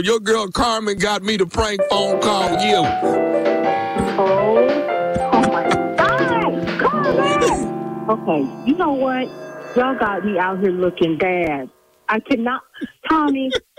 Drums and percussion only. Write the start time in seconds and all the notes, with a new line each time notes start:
1.91 brush sweep
2.21 snare, hi-hat pedal
2.41 snare
2.53 brush sweep
2.83 snare, hi-hat pedal
3.14 brush sweep
3.45 snare, hi-hat pedal
3.63 kick, ride
3.76 brush sweep
4.07 snare, hi-hat pedal
4.26 snare
4.38 brush sweep
4.68 snare, hi-hat pedal
5.01 brush sweep
5.32 snare, hi-hat pedal
5.52 snare
5.65 brush sweep
5.97 snare, hi-hat pedal
6.18 snare
6.32 brush sweep
6.67 snare, hi-hat pedal
7.03 kick, crash
7.26 cymbal swell